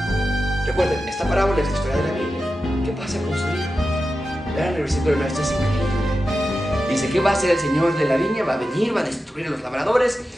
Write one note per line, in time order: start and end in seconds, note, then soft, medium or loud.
0.00 0.73 G5 medium
0.00 0.81 G5 medium
0.05 0.73 G1 medium
0.05 0.74 G1 medium
0.05 0.73 G2 medium
0.05 0.72 D3 medium
0.05 0.73 G3 medium
0.05 0.74 B3 medium
0.05 0.74 G4 medium
0.76 0.96 D2 medium
0.76 0.96 D3 medium
0.76 0.96 G3 medium
0.76 0.96 B3 soft
0.76 0.96 G4 medium
0.76 1.21 G#5 medium
0.76 1.25 G#5 medium
1.22 1.90 G1 medium
1.22 1.90 G2 medium
1.22 1.89 D3 medium
1.22 1.90 G3 medium
1.22 1.90 B3 medium
1.22 1.35 G5 medium
1.26 1.91 G4 medium
1.48 1.69 B4 medium
1.48 1.70 B4 medium
1.71 1.81 D5 medium
1.71 1.82 D5 medium
1.93 2.59 F2 medium
1.93 2.60 F2 medium
1.93 2.60 F3 medium
1.93 2.59 G#3 medium
1.93 2.59 C4 medium
1.93 2.60 C4 soft
1.93 2.59 F4 medium
1.93 2.59 G#4 medium
1.93 2.61 G#4 medium
1.93 2.04 C5 medium
1.93 2.05 C5 medium
2.17 2.27 C5 medium
2.17 2.29 C5 medium
2.39 2.50 D#5 soft
2.39 2.51 D#5 medium
2.62 2.82 C2 medium
2.62 2.82 C3 medium
2.62 2.82 F3 medium
2.62 2.82 G#3 medium
2.62 2.82 C4 medium
2.62 2.83 C4 medium
2.62 2.82 F4 medium
2.62 2.82 G#4 medium
2.62 2.83 G#4 medium
3.08 3.74 F2 medium
3.08 3.74 F3 medium
3.08 3.74 G#3 medium
3.08 3.74 C4 medium
3.08 3.75 C4 soft
3.08 3.74 F4 medium
3.08 3.74 G#4 medium
3.08 3.75 G#4 medium
3.31 3.52 F5 medium
3.31 3.53 F5 medium
3.53 3.64 G5 medium
3.53 3.65 G5 medium
3.76 4.42 D#2 medium
3.76 4.42 D#3 medium
3.76 4.42 G3 medium
3.76 4.42 C4 medium
3.76 4.43 C4 soft
3.76 4.42 D#4 medium
3.76 4.42 G4 medium
3.76 3.98 D#5 medium
3.76 3.99 D#5 medium
3.80 4.44 G4 medium
4.00 4.11 D#5 medium
4.00 4.12 D#5 medium
4.24 4.34 G5 medium
4.24 4.35 G5 medium
4.45 4.64 D#2 medium
4.45 4.65 D#2 medium
4.45 4.65 D#3 medium
4.45 4.65 G3 medium
4.45 4.65 C4 medium
4.45 4.65 D#4 medium
4.45 4.65 G4 medium
4.89 5.40 D#2 medium
4.89 5.55 D#2 medium
4.89 5.55 D#3 medium
4.89 5.55 G3 medium
4.89 5.55 C4 medium
4.89 5.56 C4 medium
4.89 5.55 D#4 medium
4.89 5.55 G4 medium
4.89 5.56 G4 medium
5.13 5.23 C5 medium
5.13 5.24 C5 medium
5.35 5.82 D5 loud
5.35 5.78 D5 medium
5.41 5.47 E1 soft
5.41 5.48 E2 soft
5.47 5.52 F1 medium
5.47 5.53 F2 medium
5.53 5.58 F#1 medium
5.53 5.59 F#2 medium
5.58 6.23 G1 medium
5.58 6.24 G1 medium
5.58 6.23 G2 medium
5.58 6.22 D3 medium
5.58 6.23 G3 medium
5.58 6.23 C4 medium
5.58 6.24 C4 medium
5.58 6.23 D4 medium
5.58 6.23 G4 medium
5.62 6.25 G4 medium
5.80 6.01 C5 medium
5.80 6.02 C5 medium
6.03 6.13 C5 medium
6.03 6.15 C5 medium
6.26 6.45 D2 medium
6.26 6.46 D2 medium
6.26 6.45 D3 medium
6.26 6.46 G3 medium
6.26 6.45 C4 medium
6.26 6.45 D4 medium
6.26 6.45 G4 medium
6.26 6.46 G4 medium
6.26 6.68 D#5 medium
6.26 6.73 D#5 medium
6.49 6.68 G1 medium
6.49 6.68 G2 medium
6.49 6.68 D3 medium
6.49 6.68 G3 medium
6.49 6.68 B3 medium
6.49 6.68 D4 medium
6.49 6.68 G4 medium
6.71 7.36 D2 medium
6.71 7.37 D2 medium
6.71 7.37 D3 medium
6.71 7.36 G3 medium
6.71 7.36 B3 medium
6.71 7.37 B3 medium
6.71 7.36 D4 medium
6.71 7.36 G4 medium
6.71 7.38 G4 medium
6.71 7.14 D5 medium
7.17 8.37 C5 medium
8.41 8.50 D5 medium
8.51 8.59 C5 medium
8.59 8.68 B4 medium
8.68 8.78 C5 medium